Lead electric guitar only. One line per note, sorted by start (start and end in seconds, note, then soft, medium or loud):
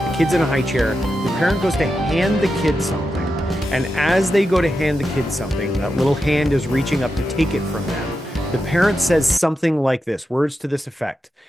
0.00 0.52 G5 loud
1.05 1.27 C6 loud
1.28 1.39 A#5 loud
1.39 1.49 G5 medium
1.50 1.61 C6 loud
1.63 1.73 G5 loud
1.73 1.84 F5 medium
1.84 1.96 D5 loud
1.98 2.09 G5 medium
2.11 2.21 D5 medium
2.22 2.44 C5 medium
2.46 2.68 A#4 loud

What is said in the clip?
The kid's in a high chair. The parent goes to hand the kid something. And as they go to hand the kid something, that little hand is reaching up to take it from them. The parent says something like this, words to this effect.